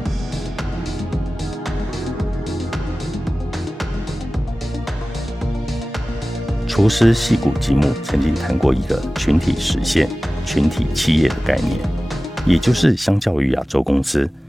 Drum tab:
CC |x---------------|----------------|----------------|----------------|
HH |xxoxxxoxxxoxxxox|xxoo-xoxxxoxxxox|xxoxxxoxxxoxxxox|xxooxxoxxxoxxxox|
CP |----x-------x---|----x-----x-x---|----x-------x---|----x-----x-x---|
BD |o---o---o---o---|o---o---o---o---|o---o---o---o---|o---o---o---o---|

CC |----------------|----------------|
HH |xxoxxxoxxxoxxxox|xxoo-xoxxxoxxxox|
CP |----x-------x---|----x-----x-x---|
BD |o---o---o---o---|o---o---o---o---|